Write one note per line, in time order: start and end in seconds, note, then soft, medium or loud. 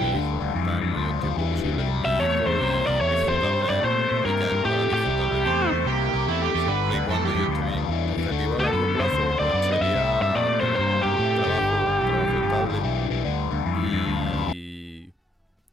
0.00 0.12 B1 medium
0.00 0.13 G2 medium
0.00 0.13 E3 medium
0.14 0.36 D2 loud
0.14 0.38 G2 medium
0.14 0.38 D3 medium
0.40 0.52 D2 medium
0.40 0.53 G2 medium
0.40 0.53 D3 medium
0.54 0.77 F2 medium
0.54 0.79 G2 medium
0.54 0.79 E3 loud
0.81 0.93 F2 medium
0.81 0.94 G2 medium
0.81 0.94 E3 medium
0.96 1.18 D2 medium
0.96 1.20 G2 medium
0.96 1.20 F3 medium
1.23 1.34 D2 medium
1.23 1.35 G2 medium
1.23 1.35 F3 medium
1.37 1.59 E2 medium
1.37 1.61 G2 medium
1.37 1.61 E3 medium
1.63 1.75 D2 medium
1.63 1.76 G2 medium
1.63 1.76 E3 medium
1.77 1.99 C2 medium
1.77 2.02 C3 medium
1.77 2.02 G3 medium
2.04 2.16 C2 medium
2.04 2.17 C3 medium
2.04 2.17 G3 medium
2.04 2.19 E5 medium
2.19 2.41 E2 medium
2.19 2.43 C3 medium
2.19 2.43 A3 medium
2.19 2.46 C#5 loud
2.45 2.57 E2 medium
2.45 2.58 C3 medium
2.45 2.58 A3 medium
2.45 2.86 C5 medium
2.59 2.82 C2 medium
2.59 2.83 C3 medium
2.59 2.83 A#3 medium
2.86 2.98 C2 medium
2.86 2.99 C3 medium
2.86 2.99 A#3 medium
2.86 2.99 D5 medium
3.01 3.23 E2 medium
3.01 3.24 C3 medium
3.01 3.25 A3 medium
3.01 3.28 C#5 loud
3.27 3.38 E2 medium
3.27 3.40 C3 medium
3.27 3.40 A3 medium
3.27 3.69 C5 loud
3.41 3.63 G2 medium
3.41 3.65 C3 medium
3.41 3.65 G3 medium
3.67 3.80 G2 medium
3.67 3.80 C3 medium
3.67 3.80 G3 medium
3.67 3.83 D5 medium
3.81 4.04 A#2 medium
3.81 4.06 C3 medium
3.81 4.06 A3 medium
3.81 4.21 C5 medium
4.08 4.21 A#2 medium
4.08 4.21 C3 medium
4.08 4.21 A3 medium
4.22 4.46 G2 medium
4.22 4.46 C3 medium
4.22 4.47 A#3 medium
4.22 4.62 A#4 medium
4.50 4.62 G2 medium
4.50 4.62 C3 medium
4.50 4.62 A#3 medium
4.64 4.86 A2 medium
4.64 4.88 C3 medium
4.64 4.88 A3 medium
4.64 4.92 G4 medium
4.90 5.02 A2 medium
4.90 5.02 C3 medium
4.90 5.03 A3 medium
4.94 5.70 G4 medium
5.04 5.27 C2 medium
5.04 5.28 C3 medium
5.04 5.29 G3 medium
5.30 5.43 C2 medium
5.30 5.43 C3 medium
5.30 5.44 G3 medium
5.45 5.67 E2 medium
5.45 5.69 C3 medium
5.45 5.69 A3 loud
5.45 5.85 C5 medium
5.72 5.83 E2 medium
5.72 5.84 C3 medium
5.72 5.84 A3 medium
5.85 6.07 C2 medium
5.85 6.10 C3 medium
5.85 6.10 A#3 medium
5.85 6.26 G4 medium
6.13 6.25 C2 medium
6.13 6.25 C3 medium
6.13 6.26 A#3 medium
6.27 6.49 E2 medium
6.27 6.51 C3 medium
6.27 6.51 A3 medium
6.27 6.41 E4 medium
6.42 6.68 G4 medium
6.54 6.65 E2 medium
6.54 6.67 C3 medium
6.54 6.67 A3 medium
6.67 6.89 G1 medium
6.67 6.92 G2 medium
6.67 6.92 D3 medium
6.67 7.07 B4 medium
6.93 7.05 D2 medium
6.93 7.07 G2 medium
6.93 7.07 D3 medium
7.07 7.30 F2 medium
7.07 7.32 G2 medium
7.07 7.32 E3 loud
7.07 7.23 A4 medium
7.25 7.45 G4 medium
7.34 7.46 F2 medium
7.34 7.48 G2 medium
7.34 7.48 E3 medium
7.48 7.70 D2 medium
7.48 7.74 G2 medium
7.48 7.74 F3 medium
7.74 7.86 D2 medium
7.74 7.89 G2 medium
7.74 7.89 F3 medium
7.88 8.11 E2 medium
7.88 8.15 G2 medium
7.88 8.15 E3 medium
8.16 8.28 E2 medium
8.16 8.30 G2 medium
8.16 8.30 E3 medium
8.30 8.53 D2 medium
8.30 8.55 D3 medium
8.30 8.55 A3 medium
8.57 8.69 D2 medium
8.57 8.71 D3 medium
8.57 8.71 A3 medium
8.57 9.01 A4 medium
8.72 8.94 F#2 medium
8.72 8.96 D3 medium
8.72 8.97 B3 medium
8.99 9.11 F#2 medium
8.99 9.12 D3 medium
8.99 9.12 B3 medium
8.99 9.39 C5 medium
9.13 9.35 D2 medium
9.13 9.37 D3 medium
9.13 9.38 C4 medium
9.39 9.51 D2 medium
9.39 9.53 D3 medium
9.39 9.53 C4 medium
9.39 9.69 D5 medium
9.53 9.76 F#2 medium
9.53 9.78 D3 medium
9.53 9.79 B3 medium
9.72 9.81 D#5 medium
9.81 9.92 F#2 medium
9.81 9.94 D3 medium
9.81 9.94 B3 medium
9.81 10.21 E5 loud
9.94 10.16 C2 medium
9.94 10.19 C3 medium
9.94 10.20 G3 medium
10.21 10.33 G2 medium
10.21 10.34 C3 medium
10.21 10.35 G3 medium
10.21 10.37 E5 loud
10.35 10.57 A#2 medium
10.35 10.60 C3 medium
10.35 10.60 A3 loud
10.35 10.60 D5 loud
10.61 10.74 A#2 medium
10.61 10.74 C3 medium
10.61 10.75 A3 medium
10.61 10.74 C5 medium
10.75 11.00 G2 medium
10.75 11.00 C3 medium
10.75 11.01 A#3 medium
10.75 11.01 C5 medium
11.02 11.16 G2 medium
11.02 11.15 C3 medium
11.02 11.16 A#3 medium
11.02 12.63 G4 medium
11.16 11.41 A2 medium
11.16 11.42 C3 medium
11.16 11.42 A3 loud
11.43 11.57 F1 medium
11.43 11.57 C3 medium
11.43 11.57 A3 medium
11.57 11.82 G1 loud
11.57 11.83 G2 medium
11.57 11.83 D3 medium
11.86 11.98 G1 medium
11.86 11.99 G2 medium
11.86 11.99 D3 medium
12.00 12.23 B1 medium
12.00 12.25 G2 medium
12.00 12.25 E3 medium
12.27 12.39 B1 medium
12.27 12.40 G2 medium
12.27 12.41 E3 medium
12.42 12.64 G1 medium
12.42 12.66 G2 medium
12.42 12.66 F3 medium
12.69 12.81 G1 medium
12.69 12.82 G2 medium
12.69 12.82 F3 medium
12.83 13.05 B1 medium
12.83 13.07 G2 medium
12.83 13.08 E3 medium
13.10 13.22 B1 medium
13.10 13.23 G2 medium
13.10 13.23 E3 medium
13.24 13.47 D2 medium
13.24 13.48 G2 medium
13.24 13.49 D3 medium
13.51 13.63 D2 medium
13.51 13.64 G2 medium
13.51 13.64 D3 medium
13.65 13.87 F2 medium
13.65 13.89 G2 medium
13.65 13.90 E3 loud
13.92 14.04 F2 medium
13.92 14.04 G2 medium
13.92 14.05 E3 medium
14.05 14.29 D2 medium
14.05 14.30 G2 medium
14.05 14.31 F3 medium
14.32 14.45 D2 medium
14.32 14.46 G2 medium
14.32 14.46 F3 medium
14.47 14.53 E2 medium
14.47 14.53 G2 medium
14.47 14.53 E3 medium